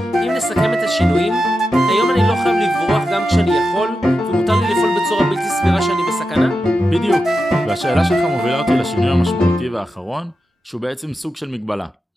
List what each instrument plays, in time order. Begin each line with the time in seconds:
0.00 grand piano A#3 A#4 A#5
0.13 grand piano F3 F4 F5, flute G5
0.28 flute E5
0.42 grand piano D4 D5 D6, flute F5
0.56 cello D3, grand piano F4 F5 F6, flute E5
0.85 grand piano D4 D5 D6
1.00 cello F2, flute F5
1.15 grand piano F3 F4 F5
1.29 flute A5
1.44 grand piano A3 A4 A5
1.59 flute A5
1.72 cello C3, grand piano F4 F5 F6, flute C6
1.87 grand piano A3 A4 A5
2.01 grand piano F3 F4 F5
2.15 cello G2, flute A5
2.30 grand piano A#3 A#4 A#5, flute G5
2.45 grand piano F3 F4 F5
2.74 grand piano D4 D5 D6
2.89 cello D3, grand piano F4 F5 F6
3.06 flute F5
3.18 grand piano D4 D5 D6
3.31 cello F2
3.47 grand piano F3 F4 F5, flute A5
3.75 grand piano A3 A4 A5
4.03 cello C3, grand piano F4 F5 F6
4.18 grand piano A3 A4 A5
4.32 cello A2, grand piano F3 F4 F5
4.47 cello G2, flute C6
4.61 grand piano A#3 A#4 A#5, flute A#5
4.76 grand piano F3 F4 F5
5.05 grand piano D4 D5 D6
5.19 cello D3, grand piano F4 F5 F6
5.36 flute G5
5.49 grand piano D4 D5 D6
5.63 cello F2
5.78 grand piano F3 F4 F5, flute C6
6.06 grand piano A3 A4 A5
6.36 cello C3, grand piano F4 F5 F6
6.50 grand piano A3 A4 A5
6.64 cello A2, grand piano F3 F4 F5
6.79 cello G2
6.94 grand piano A#3 A#4 A#5
7.09 grand piano F3 F4 F5, flute G5
7.25 flute E5
7.37 grand piano D4 D5 D6
7.51 cello D3, grand piano F4 F5 F6
7.69 flute F5
7.80 grand piano D4 D5 D6, flute G5
7.89 flute F5
7.94 cello F2, flute G5
8.10 grand piano F3 F4 F5, flute F5
8.38 grand piano A3 A4 A5
8.67 cello C3, grand piano F4 F5 F6
8.83 grand piano A3 A4 A5
8.97 cello G2, grand piano F3 F4 F5
9.11 cello F2
9.26 grand piano A3 A4 A5
9.40 cello F2, grand piano F3 C4 D4 F4 A4 C5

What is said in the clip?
אם נסכם את השינויים, היום אני לא חייב לברוח גם כשאני יכול ומותר לי לפעול בצורה בלתי סבירה שאני בסכנה? בדיוק. והשאלה שלך מובילה אותי לשינוי המשמעותי והאחרון, שהוא בעצם סוג של מגבלה.